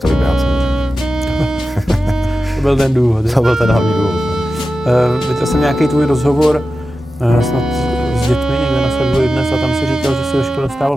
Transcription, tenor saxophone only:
X:1
M:4/4
L:1/8
Q:"Swing" 1/4=66
K:C#m
V:1 name="Tenor saxophone"
C2 D2 D2 z ^A | A2 A4- A z | B,2 C2 D2 C ^B, |]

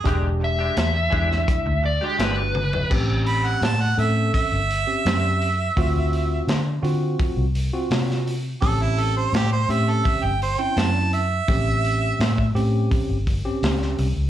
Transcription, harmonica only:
X:1
M:4/4
L:1/16
Q:1/4=84
K:D
V:1 name="Harmonica"
^G z12 z3 | z2 b f a f e2 e8- | e4 z12 | A E A ^B G B e A e g B g a2 e2- |
e6 z8 z2 |]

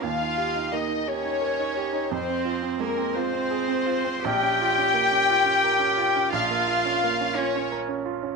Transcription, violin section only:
X:1
M:6/8
L:1/8
Q:3/8=57
K:Bbdor
V:1 name="Violin section"
f2 e d3 | c2 B c3 | g6 | f3 d z2 |]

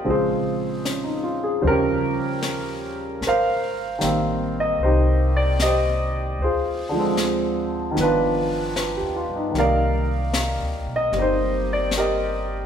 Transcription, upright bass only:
X:1
M:4/4
L:1/8
Q:"Swing" 1/4=76
K:Ablyd
V:1 name="Upright bass" clef=bass
B,,,4 E,,4 | A,,,2 =A,,,2 C,,4 | D,,4 G,,,2- (3G,,, E,, G,, | C,,2- (3C,, D,, _C,, G,,,4 |]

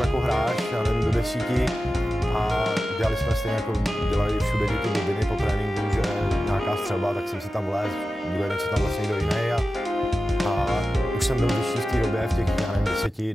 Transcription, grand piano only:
X:1
M:4/4
L:1/16
Q:"Swing 16ths" 1/4=110
K:Dblyd
V:1 name="Grand piano"
z2 [A,CEF]6- [A,CEF] z [A,CEF]2 [A,CEF]2 [A,CDF]2- | [A,CDF] [A,CDF]6- [A,CDF] z [A,CDE]6- [A,CDE] | z2 [G,B,DF]6- [G,B,DF] z [G,B,DG]2 [G,B,DF]2 [G,B,DE]2 | [G,B,CE] [G,B,CE]6- [G,B,CE] z [G,B,CE]6- [G,B,CE] |
z6 z [A,CEF]6 z [A,CDF]2- | [A,CDF]3 z [A,CDF]2 [A,CDG]2 [A,CDF]3 [A,CDE]3 [A,CDF]2 |]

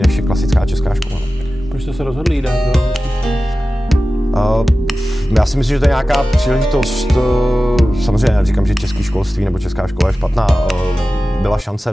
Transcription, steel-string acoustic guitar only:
X:1
M:4/4
L:1/16
Q:"Swing 16ths" 1/4=62
K:Fdor
V:1 name="Steel-string acoustic guitar"
z8 z2 [Ge] [Ec] [CA] [B,G]3 | z8 z [DB] [Ec] [DB]2 [^C=A]3 | z8 z3 [Ec] [_DB] [CA]3 |]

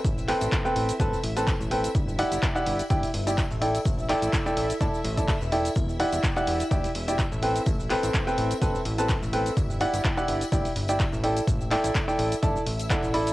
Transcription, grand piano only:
X:1
M:4/4
L:1/16
Q:"Swing 16ths" 1/4=126
K:Ador
V:1 name="Grand piano"
z2 [CABg]3 [CABg]2 z [CABa] z2 [CABa] z2 [CABg] z | z2 [EGdf]3 [EGdf]2 z [EGdg] z2 [EGdg] z2 [EAdg] z | z2 [EAdg]3 [EAdg]2 z [EAda] z2 [EAda] z2 [EAdg] z | z2 [EGdf]3 [EGdf]2 z [EGdg] z2 [EGdg] z2 [CABg] z |
z2 [CABg]3 [CABg]2 z [CABa] z2 [CABa] z2 [CABg] z | z2 [EGdf]3 [EGdf]2 z [EGdg] z2 [EGdg] z2 [EAdg] z | z2 [EAdg]3 [EAdg]2 z [EAda] z3 [EAdf]2 [EAdb] z |]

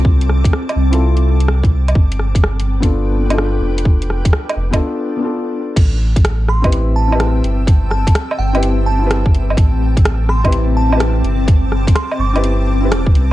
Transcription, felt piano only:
X:1
M:4/4
L:1/16
Q:"Swing 16ths" 1/4=126
K:Am
V:1 name="Felt piano"
[CEFA]6- [CEFA] [CEFA]4 z4 z | z6 z [B,DFA]4 [B,DFA]4- [B,DFA]- | [B,DFA]6- [B,DFA] [B,DFA]4 [B,DFA]4- [B,DFA] | z6 z [CEGB]4 [CEGB]4- [CEGB]- |
[CEGB]6- [CEGB] [CEGB]4 [CEGB]4- [CEGB]- | [CEGB]6- [CEGB] [CEGB]4 [CEGB]4- [CEGB]- | [CEGB]6- [CEGB] [CEGB]3 z [CEGB] z4 |]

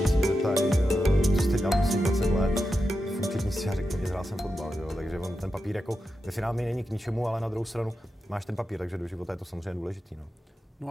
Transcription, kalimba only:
X:1
M:4/4
L:1/16
Q:"Swing 16ths" 1/4=90
K:Gm
V:1 name="Kalimba"
z G z d z A G z D z f z G A z d | z G z d z A G z D z f z G A z d | z G z d z A G z D z f z G A z d | z G z d z A G z D z D z D G A A |]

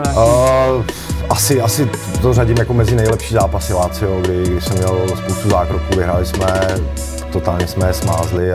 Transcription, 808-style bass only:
X:1
M:4/4
L:1/8
Q:1/4=143
K:C#phr
V:1 name="808-style bass" clef=bass
C,,4- C,, C,, G,,2- | G,,2 C,, C,,2 C,,3 | D,,4- D,, D,, A,,2- | A,,2 D,, D,,2 D,,3 |
C,,4- C,, C,, G,,2 |]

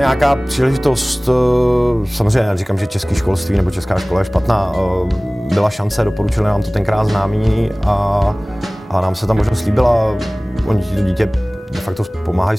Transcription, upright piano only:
X:1
M:4/4
L:1/16
Q:"Swing 16ths" 1/4=77
K:E
V:1 name="Upright piano"
z12 [ce]2 [Bd] [GB]- | [GB] z12 z3 | z8 z2 g f g2 e2 | z16 |]
V:2 name="Upright piano"
[E,A,B,CF]2 z [E,A,B,CF]4- [E,A,B,CF] z8 | [E,G,B,DG]4 z2 [D,E,G,B,G]4- [D,E,G,B,G] z4 z | z3 [E,G,A,CG]2 z [E,G,A,CG]3 z [E,G,A,CG]4 z2 | [E,G,B,DFG]4 z2 [E,G,B,DFG]4- [E,G,B,DFG] z4 z |]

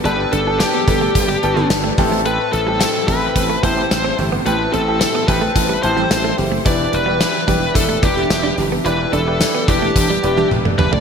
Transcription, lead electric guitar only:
X:1
M:4/4
L:1/16
Q:1/4=109
K:Em
V:1 name="Lead electric guitar"
B2 A2 G8 z4 | B2 A2 A2 B4 c4 z2 | B2 A2 A2 B4 c4 z2 | d2 B2 B4 A2 G4 z2 |
B2 A4 G6 z2 B d |]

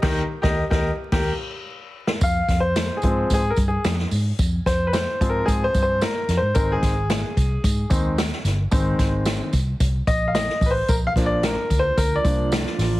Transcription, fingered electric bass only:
X:1
M:4/4
L:1/16
Q:1/4=110
K:Fdor
V:1 name="Fingered electric bass" clef=bass
E,,2 z E,,2 E,,2 z E,,2 z6 | F,,2 F,,4 A,,2 A,,2 G,,2 F,,2 A,,2 | F,,2 F,,4 A,,2 A,,2 G,,3 z F,, A,, | A,,,2 A,,,4 C,,2 A,,2 E,,4 G,,,2 |
A,,,2 A,,,4 C,,2 C,,2 B,,,4 =A,,,2 | B,,,2 B,,,4 D,,2 D,,2 C,,4 =A,,,2 |]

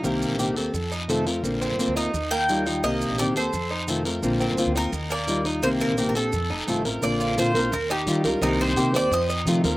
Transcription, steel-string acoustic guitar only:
X:1
M:4/4
L:1/8
Q:1/4=172
K:Bb
V:1 name="Steel-string acoustic guitar"
[C,E,B,CG]2 [C,E,B,CG] [B,CG] z2 [C,E,A,CF] [A,CF] | [D,B,CF]2 [D,B,CF] [B,CF] z2 [E,G,EF] [G,EF] | [C,E,B,CG]2 [C,E,B,CG] [B,CG] z2 [C,E,A,CF] [A,CF] | [D,B,CF]2 [D,B,CF] [B,CF] z2 [E,G,EF] [G,EF] |
[C,E,B,CG]2 [C,E,B,CG] [B,CG] z2 [C,E,A,CF] [A,CF] | [D,B,CF]2 [D,B,CF] [B,CF] z2 [E,G,EF] [G,EF] | [C,E,B,CG]2 [C,E,B,CG] [B,CG] z2 [C,E,A,CF] [A,CF] |]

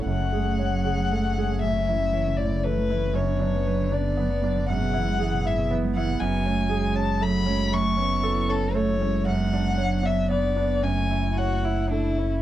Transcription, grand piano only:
X:1
M:3/4
L:1/8
Q:1/4=117
K:F#m
V:1 name="Grand piano"
F,, G c G A, G | F,, E c E A, E | F,, D B D B, D | F,, E G E B, E |
F,, C G C A, C | F,, C A C A, C | F,, D c D B, D | F,, E c E A, E |]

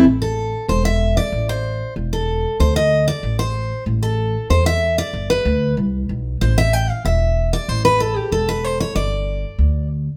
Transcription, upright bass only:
X:1
M:4/4
L:1/8
Q:1/4=189
K:Am
V:1 name="Upright bass" clef=bass
A,,,4 E,,,4 | A,,,4 E,,,4 | D,,4 A,,,4 | A,,,4 E,,4 |
G,,,2 D,,2 C,,2 B,,,2 | A,,,4 E,,,4 | A,,,4 E,,,4 | G,,,4 D,,4 |]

